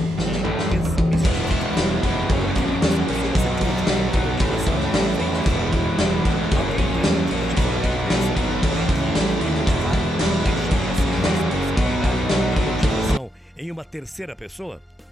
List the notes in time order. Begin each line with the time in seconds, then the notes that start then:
Already playing: A2 E3
0.18 A1 A2 E3, snare
0.32 snare
0.44 A2 E3 A3, mid tom
0.59 snare
0.70 F#1 A2 E3, kick
0.85 mid tom
0.98 A2 E3, kick
1.13 floor tom
1.23 E1 E3 G#3 B3 E4, kick, crash
1.50 G#3 B3 E4, kick, crash
1.76 E1 E3 G#3 B3 E4, snare, crash
2.03 F1 E3 G#3 B3 E4, kick, crash
2.29 F#1 F#2 C#3 F#3 A#3 C#4, kick, crash
2.55 A#1 F#2 C#3 F#3 A#3 C#4, kick, crash
2.82 E2 C#3 F#3 A#3 C#4, snare, crash
3.08 A#1 F#3 A#3 C#4, crash
3.23 snare
3.35 B1 B2 F#3 B3 D#4, kick, crash
3.61 B1 B3 D#4, kick, crash
3.65 F#3
3.87 B1 B2 F#3 B3 D#4, snare, crash
4.13 B1 F#3 B3 D#4, kick, crash
4.17 B2
4.40 A1 A2 E3 A3 C#4 E4, kick, crash
4.66 C#2 A2 E3 A3 C#4 E4, kick, crash
4.80 snare
4.94 A1 E3 A3 C#4 E4, snare, crash
5.19 E2 A3 C#4 E4, crash
5.34 snare
5.46 E1 E3 G#3 B3 E4, kick, crash
5.73 G#3 B3 E4, kick, crash
5.97 E1 E3 G#3 B3 E4, snare, crash
6.24 A1 E3 G#3 B3 E4, kick, crash
6.51 F#1 F#2 C#3 F#3 A#3 C#4, kick, crash
6.78 A#1 F#2 C#3 F#3 A#3 C#4, kick, crash
7.04 E2 C#3 F#3 A#3 C#4, snare, crash
7.30 A#1 F#3 A#3 C#4, crash
7.56 B1 B2 F#3 B3 D#4, kick, crash
7.82 B1 F#3 B3 D#4, kick, crash
8.08 B1 B2 F#3 B3 D#4, snare, crash
8.36 G#1 B2 F#3 B3 D#4, kick, crash
8.62 A1 A2 E3 A3 C#4 E4, kick, crash
8.88 C#2 A2 E3 A3 C#4 E4, kick, crash
9.15 A1 E3 A3 C#4 E4, snare, crash
9.39 D#2 A3 C#4 E4, crash
9.54 snare
9.66 E1 E3 G#3 B3 E4, kick, crash
9.93 G#3 B3 E4, kick, crash
10.19 E1 E3 G#3 B3 E4, snare, crash
10.45 A1 E3 G#3 B3 E4, kick, crash
10.71 F#1 F#2 C#3 F#3 A#3 C#4, kick, crash
10.98 A#1 F#2 C#3 F#3 A#3 C#4, kick, crash
11.11 snare
11.24 E2 C#3 F#3 A#3 C#4, snare, crash
11.50 F#1 F#3 A#3 C#4, crash
11.75 B1 B2 F#3 B3 D#4, kick, crash
12.02 B1 F#3 B3 D#4, kick, crash
12.29 B1 B2 F#3 B3 D#4, snare, crash
12.56 G#1 B2 F#3 B3 D#4, kick, crash
12.81 A1 A2 E3 A3 C#4 E4, kick, crash
13.07 C#2 A2 E3 A3 C#4 E4, kick, crash